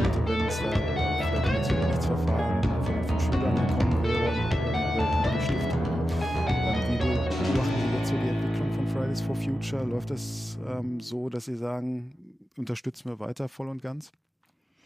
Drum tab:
CC |----------------|----------------|----------------|--------------x-|
SD |----------------|----------------|----------------|------------oo--|
T2 |------------o-o-|------------o-o-|------------o-o-|----------------|
FT |oo-o--o-o-oo---o|oo-o--o-o-oo---o|oo-o--o-o-oo---o|oo-o-oo-o-oo----|
BD |o-----o-----o-o-|------o-----o---|o-----o-----o-o-|------o-------o-|

CC |----------------|----------------|
SD |----------------|----------------|
T2 |----------------|----------------|
FT |----------------|----------------|
BD |----------------|----------------|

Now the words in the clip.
hätte, wenn es da äh, vielleicht auch mal zu Gerichtsverfahren von, von Schülern gekommen wäre ähm, über, über die Stiftung. Ne? Ähm, wie beobachten Sie jetzt so die Entwicklung von Fridays for Future? Läuft das ähm, so, dass Sie sagen, unterstützen wir weiter voll und ganz?